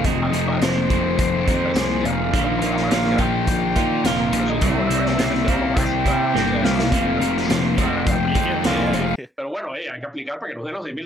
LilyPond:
<<
  \new Staff \with { instrumentName = "Soft synth lead" } { \time 4/4 \key f \minor \tempo 4 = 105 ees''4 c''2~ c''8 f''8~ | f''4. g''4. f''8. ees''16 | e''4. f''8 g''4. f''8~ | f''4. r8 g''4 f''4 | }
  \new Staff \with { instrumentName = "Clean electric guitar" } { \time 4/4 \key f \minor <c' ees' aes'>8 ees'8 c'8 c'8 c'8 ees'8 aes'8 ees'8 | f8 bes8 bes8 f8 bes8 ees'8 bes'8 ees'8 | c'8 e'8 c'8 c'8 c'8 e'8 g'8 e'8 | c'8 ees'8 c'8 c'8 c'8 ees'8 aes'8 ees'8 | }
  \new Staff \with { instrumentName = "Overdriven electric guitar" } { \time 4/4 \key f \minor <f, c f aes c'>8 <f aes c'>8 <c f aes c'>8 <f aes c'>4 <f aes c'>8 <c f aes c'>4 | <bes, ees bes ees' f'>8 <bes ees' f'>8 <ees bes ees' f'>8 <bes ees' f'>4 <bes ees' f'>8 <ees bes ees' f'>4 | <c g c' e'>8 <g c' e'>8 <c g c' e'>8 <g c' e'>4 <g c' e'>8 <c g c' e'>4 | <f, c f aes c' f'>8 <f aes c' f'>8 <f aes c' f'>8 <f aes c' f'>4 <f aes c' f'>8 <f aes c' f'>4 | }
  \new Staff \with { instrumentName = "Distorted electric guitar" } { \clef bass \time 4/4 \key f \minor <f, c f>8 <c f>8 <f, c f>8 <c f>8 <f, c f>8 <c f>8 <f, c f>8 <c f>8 | <bes, f bes>8 <f bes>8 <bes, f bes>8 <f bes>8 <bes, f bes>8 <f bes>8 <bes, f bes>8 <f bes>8 | <c g c'>8 <g c'>8 <c g c'>8 <g c'>8 <c g c'>8 <g c'>8 <c g c'>8 <g c'>8 | <f, c f>8 <c f>8 <f, c f>8 <c f>8 <f, c f>8 <c f>8 <f, c f>8 <c f>8 | }
  \new Staff \with { instrumentName = "Picked electric bass" } { \clef bass \time 4/4 \key f \minor f,,8 f,,8 f,,8 f,,8 f,,8 f,8 c,8 f,,8 | bes,,8 bes,,8 bes,,8 bes,,8 bes,,8 bes,8 f,,8 bes,,8 | c,8 c,8 c,8 c,8 c,8 c8 g,,8 c,8 | f,,8 f,,8 f,,8 f,,8 f,,8 f,8 c,8 f,,8 | }
  \new DrumStaff \with { instrumentName = "Drums" } \drummode { \time 4/4 <hh bd>8 hh8 <hh sn>8 <hh bd>8 <hh bd>8 <hh bd>8 <hh sn>8 hh8 | <hh bd>8 hh16 sn16 <hh sn>16 sn16 <hh bd>8 <hh bd>8 <hh bd>8 <hh sn>8 hh8 | <hh bd>8 hh16 sn16 <hh sn>16 sn16 <hh bd>8 <hh bd>8 <hh bd>8 sn8 sn16 sn16 | <hh bd>8 hh16 sn16 <hh sn>8 <hh bd>8 <hh bd>8 <hh bd>8 <hh sn>8 hh8 | }
>>